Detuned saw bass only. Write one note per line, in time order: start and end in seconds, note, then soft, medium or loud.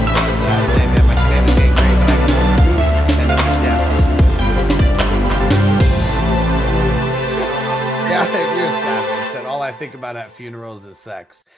0.00 0.45 A1 medium
0.47 0.55 A2 loud
0.57 0.65 A2 medium
0.68 0.95 B1 loud
0.97 1.15 B1 loud
1.17 2.06 B1 loud
2.08 2.16 B1 loud
2.18 2.26 B1 loud
2.28 2.59 B1 loud
2.58 2.76 D2 loud
2.78 3.67 D2 loud
3.69 3.77 D2 loud
3.79 3.87 D2 loud
3.90 4.17 D2 loud
4.19 4.37 G1 loud
4.39 5.28 G1 loud
5.31 5.38 G1 loud
5.40 5.48 G1 loud
5.51 5.78 G2 loud
5.80 6.97 A1 loud